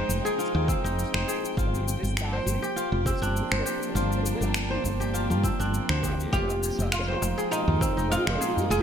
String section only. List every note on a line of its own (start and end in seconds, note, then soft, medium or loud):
0.00 1.56 F3 medium
0.00 1.58 G#3 medium
0.00 1.57 D#4 medium
0.00 6.33 G5 medium
1.58 8.81 F3 medium
2.23 8.23 A#3 medium
3.28 6.33 D4 medium
6.66 8.81 G5 medium
6.80 8.81 G#3 medium
7.09 8.81 D#4 medium